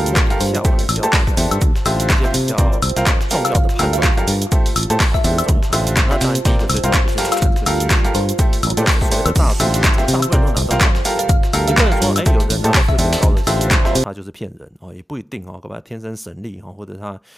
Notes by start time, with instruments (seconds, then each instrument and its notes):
Already playing: fingered electric bass D2, upright piano G3 G4 A4 A#4 F5, ambient pad F4
0.00 ambient pad A5
0.06 closed hi-hat, shaker
0.16 kick, snare, clap, closed hi-hat, shaker
0.30 upright piano G3 G4 A4 A#4 F5, closed hi-hat, shaker
0.40 fingered electric bass G2, synth pluck C5, open hi-hat, shaker
0.55 closed hi-hat, shaker
0.65 upright piano A3 G4 A4 C5 E5, kick, closed hi-hat, shaker
0.79 closed hi-hat, open hi-hat, shaker
0.89 fingered electric bass A1, open hi-hat, high woodblock, shaker
0.96 closed hi-hat
1.03 upright piano A3 G4 A4 C5 A5, closed hi-hat, shaker
1.09 ambient pad C5
1.13 kick, snare, clap, closed hi-hat, open hi-hat, shaker
1.27 kick, shaker
1.37 fingered electric bass E2, upright piano D4 G4 A4 C5 E5, open hi-hat, shaker
1.51 fingered electric bass G2, closed hi-hat, high woodblock, shaker
1.61 fingered electric bass D2, ambient pad F4, kick, closed hi-hat, shaker
1.76 snare, shaker
1.86 fingered electric bass A1, upright piano D3 F4 G4 C5 E5, snare, open hi-hat, high woodblock, shaker
2.00 closed hi-hat, shaker
2.10 kick, snare, clap, closed hi-hat, shaker
2.24 upright piano C4 F4 G4 C5 E5, snare, shaker
2.34 fingered electric bass C3, open hi-hat, shaker
2.48 closed hi-hat, shaker
2.58 fingered electric bass C3, upright piano C4 F4 A#4 C5 D5, kick, closed hi-hat, shaker
2.73 shaker
2.82 fingered electric bass C2, open hi-hat, high woodblock, shaker
2.89 closed hi-hat
2.96 fingered electric bass C2, upright piano C4 F4 A#4 C5 F5, snare, closed hi-hat, shaker
3.07 kick, snare, clap, closed hi-hat, shaker
3.21 snare, shaker
3.31 upright piano G3 G4 A4 A#4 F5, open hi-hat, shaker
3.45 synth pluck F5, closed hi-hat, high woodblock, shaker
3.55 fingered electric bass G1, synth pluck F5, kick, closed hi-hat, shaker
3.69 snare, shaker
3.79 fingered electric bass D2, upright piano G3 G4 A4 A#4 F5, open hi-hat, high woodblock, shaker
3.86 ambient pad A5
3.93 synth pluck F5, closed hi-hat, shaker
4.03 kick, snare, clap, closed hi-hat, shaker
4.17 upright piano G3 G4 A4 A#4 F5, closed hi-hat, shaker
4.28 fingered electric bass G2, open hi-hat, shaker
4.42 closed hi-hat, shaker
4.52 upright piano A3 G4 A4 C5 E5, kick, closed hi-hat, shaker
4.66 closed hi-hat, open hi-hat, shaker
4.76 fingered electric bass A1, open hi-hat, high woodblock, shaker
4.83 closed hi-hat
4.90 fingered electric bass A2, upright piano A3 G4 A4 C5 A5, closed hi-hat, shaker
4.96 ambient pad C5
5.00 kick, snare, clap, closed hi-hat, open hi-hat, shaker
5.14 synth pluck E5, kick, shaker
5.24 fingered electric bass E2, upright piano D4 G4 A4 C5 E5, synth pluck E5, open hi-hat, shaker
5.38 closed hi-hat, high woodblock, shaker
5.48 fingered electric bass D2, ambient pad F4, kick, closed hi-hat, shaker
5.63 snare, shaker
5.73 fingered electric bass A1, upright piano D3 F4 G4 C5 E5, snare, open hi-hat, high woodblock, shaker
5.87 closed hi-hat, shaker
5.97 kick, snare, clap, closed hi-hat, shaker
6.11 upright piano C4 F4 G4 C5 E5, snare, shaker
6.21 fingered electric bass C3, snare, open hi-hat, shaker
6.35 closed hi-hat, shaker
6.45 fingered electric bass C3, upright piano C4 F4 A#4 C5 D5, kick, snare, closed hi-hat, shaker
6.59 snare, shaker
6.70 fingered electric bass C2, open hi-hat, high woodblock, shaker
6.77 closed hi-hat
6.84 fingered electric bass C2, upright piano C4 F4 A#4 C5 F5, closed hi-hat, shaker
6.94 kick, snare, clap, closed hi-hat, shaker
7.08 snare, shaker
7.18 upright piano G3 G4 A4 A#4 F5, snare, open hi-hat, shaker
7.25 snare, shaker
7.32 synth pluck F5, snare, closed hi-hat, high woodblock, shaker
7.37 snare, shaker
7.42 fingered electric bass G1, synth pluck F5, kick, closed hi-hat, shaker
7.56 snare, shaker
7.66 fingered electric bass D2, upright piano G3 G4 A4 A#4 F5, open hi-hat, high woodblock, shaker
7.73 ambient pad A5
7.80 closed hi-hat, shaker
7.90 kick, snare, clap, closed hi-hat, shaker
8.05 upright piano G3 G4 A4 A#4 F5, closed hi-hat, shaker
8.15 fingered electric bass G2, synth pluck C5, open hi-hat, shaker
8.29 closed hi-hat, shaker
8.39 upright piano A3 G4 A4 C5 E5, kick, closed hi-hat, shaker
8.53 closed hi-hat, open hi-hat, shaker
8.63 fingered electric bass A1, open hi-hat, high woodblock, shaker
8.70 closed hi-hat
8.77 fingered electric bass A2, upright piano A3 G4 A4 C5 D5, closed hi-hat, shaker
8.83 ambient pad C5, snare, open hi-hat
8.87 kick, clap, closed hi-hat, shaker
9.01 upright piano A3 G4 A4 C5 E5, kick, shaker
9.11 upright piano D4 G4 A4 C5 E5, open hi-hat, shaker
9.26 fingered electric bass E2, closed hi-hat, high woodblock, shaker
9.36 fingered electric bass D2, ambient pad F4, kick, closed hi-hat, crash, shaker
9.50 snare, shaker
9.60 fingered electric bass A1, upright piano D3 F4 G4 C5 E5, snare, open hi-hat, high woodblock, shaker
9.74 closed hi-hat, shaker
9.84 kick, snare, clap, closed hi-hat, shaker
9.98 upright piano C4 F4 G4 C5 E5, snare, shaker
10.08 fingered electric bass C3, open hi-hat, shaker
10.22 closed hi-hat, high woodblock, shaker
10.32 fingered electric bass C3, upright piano C4 F4 A#4 C5 D5, kick, closed hi-hat, shaker
10.47 shaker
10.57 fingered electric bass C2, open hi-hat, shaker
10.71 fingered electric bass C2, upright piano C4 F4 A#4 C5 F5, snare, closed hi-hat, shaker
10.81 kick, snare, clap, closed hi-hat, shaker
10.95 snare, shaker
11.05 upright piano G3 G4 A4 A#4 F5, open hi-hat, shaker
11.19 synth pluck F5, closed hi-hat, shaker
11.29 fingered electric bass G1, synth pluck F5, kick, closed hi-hat, shaker
11.43 snare, shaker
11.53 fingered electric bass D2, upright piano G3 G4 A4 A#4 F5, open hi-hat, high woodblock, shaker
11.61 ambient pad A5
11.68 synth pluck F5, closed hi-hat, shaker
11.78 kick, snare, clap, closed hi-hat, shaker
11.92 upright piano G3 G4 A4 A#4 F5, closed hi-hat, shaker
12.02 fingered electric bass G2, open hi-hat, shaker
12.16 closed hi-hat, high woodblock, shaker
12.26 upright piano A3 G4 A4 C5 E5, kick, closed hi-hat, shaker
12.40 closed hi-hat, shaker
12.50 fingered electric bass A1, open hi-hat, shaker
12.64 fingered electric bass A2, upright piano A3 G4 A4 C5 A5, ambient pad C5, closed hi-hat, shaker
12.74 kick, snare, clap, closed hi-hat, open hi-hat, shaker
12.88 synth pluck E5, kick, shaker
12.99 fingered electric bass E2, upright piano D4 G4 A4 C5 E5, synth pluck E5, open hi-hat, shaker
13.13 snare, closed hi-hat, open hi-hat, shaker
13.23 fingered electric bass D2, ambient pad F4, kick, closed hi-hat, shaker
13.37 snare, shaker
13.47 fingered electric bass A1, upright piano D3 F4 G4 C5 E5, snare, open hi-hat, high woodblock, shaker
13.61 closed hi-hat, shaker
13.71 kick, snare, clap, closed hi-hat, shaker
13.85 upright piano C4 F4 G4 C5 E5, snare, shaker
13.95 fingered electric bass C3, open hi-hat, shaker